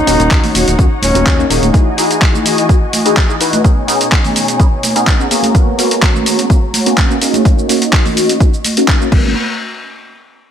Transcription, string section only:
Already playing: D#4 C#5 F#5
1.74 E3 F#4 D#5 G#5
3.64 B2 D#4 C#5 G#5
5.31 G#3 F#4 C#5 A#5
7.22 D#5 C#6
9.12 F#4 B4 C#5 A#5

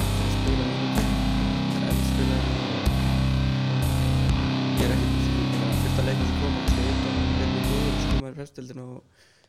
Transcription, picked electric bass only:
0.00 G1
0.96 G#1
1.91 C2
2.86 C1
3.82 D#1
4.77 C1
5.72 F1
6.20 D#1
6.68 C1
7.16 D#1
7.63 G1

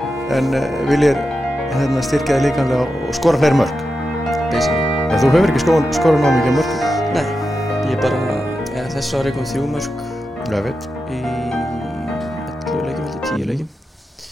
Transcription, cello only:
0.02 F4
0.59 F4
1.15 C#4
1.71 D#4
2.84 C#4
3.40 C4
3.68 A#3
4.54 G4
5.10 D#4
5.39 F4
5.67 D#4
5.96 F4
6.81 D#4
7.11 C#4
7.41 D#4
8.00 F4
8.29 D#4
8.58 C#4
10.36 A#3
10.66 A#3
10.95 A#3
11.23 A#3
11.52 A#3
11.80 A#3
12.08 A#3
12.37 A#3
12.65 A#3
12.94 A#3
13.23 A#3

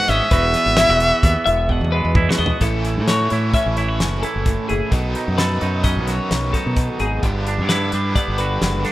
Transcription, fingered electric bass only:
0.09 G#1
0.32 E1
0.66 G#1
0.89 E1
1.23 D#2
1.47 E1
1.81 E2
2.05 E2
2.39 E2
2.61 A1
2.97 A2
3.32 A2
3.66 A1
4.01 F#1
4.36 F#1
4.71 F#1
4.92 B1
5.28 F#2
5.62 F#2
5.97 B1
6.31 B1
6.66 B2
7.00 G#1
7.23 G1
7.58 G2
7.93 G2
8.28 G1
8.62 F#1

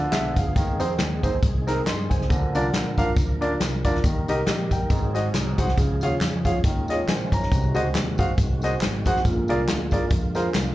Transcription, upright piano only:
Already playing: D3 F4 D5
0.12 G#4 E5
0.37 G#4 F5
0.56 D#3
0.79 C4 D#4 G#4 C5
1.23 C4 D#4 G#4 C5
1.67 C4 D#4 G#4 A#4
1.86 D#5 C6
2.10 C5 G#5
2.29 D3
2.55 D4 F4 A#4 D5
2.98 D4 F4 A#4 F5
3.41 D4 F4 A#4 D5
3.85 D4 F4 A#4 D5
4.05 D#3
4.29 D#4 G4 A#4 D#5
4.48 G4 D#5
4.72 A#4 G5
4.91 G#2
5.14 F#4 G#4 C5 D#5
5.58 F#4 G#4 C5 F#5
5.77 C#3
6.03 F4 G#4 C#5 F5
6.45 F4 G#4 C#5 F5
6.65 D#3
6.89 F4 G#4 C#5 D#5
7.09 C5 G#5
7.33 C#5 A#5
7.51 C3
7.74 F#4 G#4 C5 D#5
8.19 F#4 G#4 C5 F5
8.63 F#4 G#4 C5 D#5
9.06 F#4 G#4 C5 F#5
9.25 A#2
9.49 F4 G#4 A#4 D5
9.92 F4 G#4 A#4 D5
10.35 F4 G#4 A#4 C5

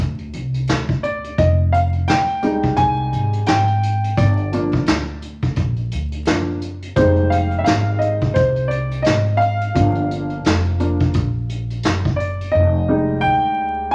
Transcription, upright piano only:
1.03 D5
1.38 D#5
1.73 F5
2.08 G5
2.43 G3 G#3 D#4
2.77 G#5
3.47 G5
4.17 D5
4.52 F3 A#3 D4
6.27 F3 A#3 D4
6.96 G3 G#3 D#4 C5
7.30 F5
7.58 E5
7.64 F5
7.99 D#5
8.34 C5
8.68 D5
9.02 D#5
9.37 F5
9.74 F3 A#3 D4
10.80 F3 A#3 D4
12.16 D5
12.52 D#5
12.88 G3 G#3 D#4
13.21 G5

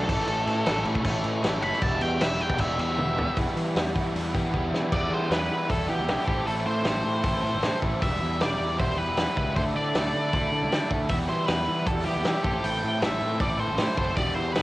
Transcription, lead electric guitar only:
0.09 A4
1.63 B5
1.83 A5
2.02 G5
2.22 E5
2.41 G5
2.61 E5
2.80 E5
4.93 D5
5.14 C5
5.32 B4
5.71 A4
5.90 G4
6.29 G4
6.47 A4
6.67 C5
8.03 E5
8.42 D5
8.80 C5
8.98 B4
9.38 B4
9.56 C5
9.76 D5
11.10 E5
11.29 C5
11.46 B4
11.87 A4
12.05 G4
12.45 G4
12.64 G5
13.03 E5
13.41 D5
13.60 C5
13.98 C5
14.16 D5
14.34 C5
14.53 B4

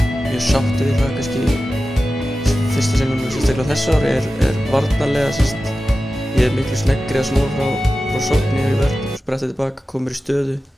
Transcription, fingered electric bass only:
0.00 A1
0.25 A1
0.50 G#1
0.74 G#1
0.99 A1
1.48 A1
1.72 A1
1.97 A1
2.21 A1
2.45 G#1
2.70 G#1
3.43 A1
3.69 A1
3.93 A1
4.18 A1
4.42 G#1
4.67 G#1
5.40 A1
5.65 A1
5.89 A1
6.15 A1
6.38 G#1
6.63 G#1
6.87 A1
7.36 A1
7.60 A1
7.85 A1
8.09 A1
8.34 G#1
8.58 G#1
8.82 A1

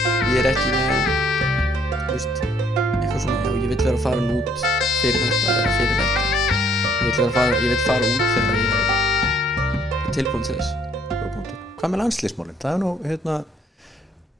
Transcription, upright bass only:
Already playing: A1
0.22 G1
1.07 D2
1.41 C2
1.58 D2
2.43 A1
2.93 G1
3.79 D2
4.12 C2
4.29 D2
5.15 A1
5.66 G1
6.50 G2
6.84 E2
7.01 D2
7.86 A1
8.37 G1
9.23 D2
9.57 C2
9.74 D2
10.08 D2
10.59 D2
11.11 G1
11.96 D2
12.47 G1

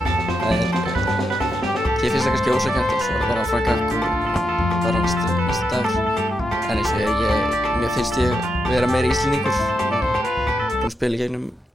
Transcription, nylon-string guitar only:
0.04 F2
0.28 F4
0.50 E2
0.73 F2
0.95 G2
1.18 G4
1.40 D3
1.63 D4
1.86 C3
2.10 A3
2.32 E4
2.54 C4
2.77 C3
3.00 G3
3.23 A4
3.46 G3
3.68 D3 A3 D4 F4
3.91 D4
4.14 D3
4.36 E3
4.59 F2 F3 G3 C4
4.82 G3
5.04 C4
5.28 C4
5.51 C3
5.73 A3
5.96 E4
6.20 C4
6.41 C3
6.64 G3
6.86 G3
7.09 A4
7.32 D3 A3 D4 F4
7.76 F4
7.97 F4
8.20 F2
8.45 G3
8.68 G4
8.90 C4
9.12 C3
9.37 A3
9.59 E4
9.82 C4
10.03 C3
10.27 muted nylon-string guitar stroke
10.49 A4
10.72 G3

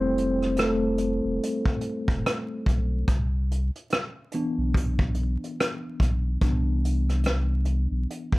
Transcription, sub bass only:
Already playing: F1
1.24 E1
2.08 E1
2.66 B1
3.08 C2
4.58 B1
6.00 B1
6.42 C2
7.91 B1

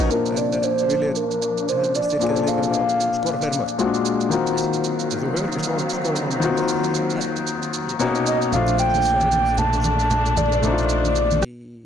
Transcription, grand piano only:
Already playing: C#4 D#4 F#4 A#4
0.09 A#2 C4 D4 F4
0.13 A5
2.19 A#2 C4 D4 F4
2.24 G#4
2.30 A4
3.78 A#2 G#3 C4 F4 F#4
3.86 D4
4.30 D#3 A#3 C4 F4
4.34 F#4
6.40 D#3 A#3 C4 F4
6.45 F#4
7.99 B2 A#3 C#4 D#4 F#4
8.51 A3 C4 D4
8.55 F4
10.61 A3 C4 D4
10.66 D#4
10.72 F4

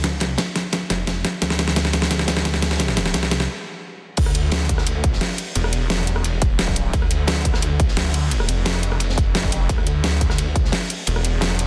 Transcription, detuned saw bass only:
Already playing: D2
0.12 C#2
0.90 F1
1.42 D2
1.94 D2
2.28 D2
3.14 C2
4.18 D2
4.35 D2
4.87 D2
5.56 E1
6.55 D1
6.77 C1
6.93 D2
7.11 D2
7.62 D2
7.97 D2
8.49 F1
9.69 D2
9.87 D2
10.38 D2
11.07 E1

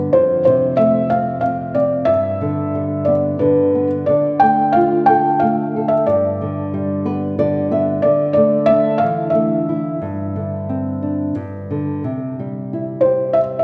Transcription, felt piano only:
0.13 C5
0.45 C5
0.77 E5
1.10 F5
1.41 F5
1.75 D5
2.05 E5
3.05 D5
3.39 B4
4.06 D5
4.40 G5
4.73 F5
5.06 G5
5.40 F5
5.88 E5
6.07 D5
8.02 D5
8.33 D5
8.66 E5
8.98 F5
9.30 E5
13.01 C5
13.33 E5
13.59 E5

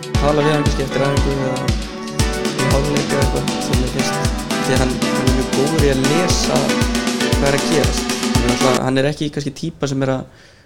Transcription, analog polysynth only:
0.14 C#4 D4 F#4 A4
0.40 C#4 D4 F#4 A4
0.91 C#4 D4 F#4 B4
2.19 B3 D4 F#4 A4
2.58 B3 D4 F#4 B4
3.10 B3 D4 F#4 A4
3.99 B3 D4 E4 G4
4.50 B3 D4 E4 G4
5.02 B3 D4 E4 G4
6.04 B3 D4 F#4 A4
6.69 B3 D4 F#4 B4
7.20 B3 D4 F#4 A4
8.35 C#4 D4 F#4 A4
8.60 C#4 D4 F#4 A4

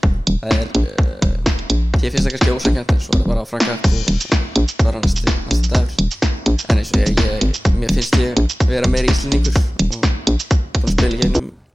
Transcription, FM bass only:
0.03 D#1
0.27 D#1
0.75 A#1
1.22 D#1
1.70 A#1
2.18 D#1
2.65 A#1
3.13 G#1
3.26 D#1
3.84 D#1
4.08 D#1
4.56 A#1
5.03 D#1
5.51 A#1
5.99 D#1
6.46 A#1
6.94 G#1
7.06 D#1
7.41 G#1
7.65 D#1
7.89 D#1
8.37 A#1
8.84 D#1
9.32 A#1
9.79 D#1
10.27 A#1
10.87 D#1
11.22 D#1
11.35 C#2

